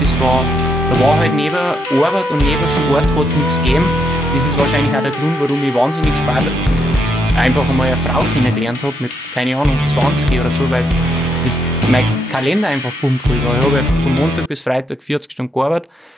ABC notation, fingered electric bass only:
X:1
M:4/4
L:1/16
Q:"Swing" 1/4=66
K:Em
V:1 name="Fingered electric bass" clef=bass
E,,,4 A,,, z4 z D,,3 E,,3 | E,,,4 A,,, z4 z D,,2 G,,, E,,, A,,,2 | E,,,4 A,,, z4 z D,,3 E,,3 | E,,,4 A,,, z4 z D,,3 E,,3 |]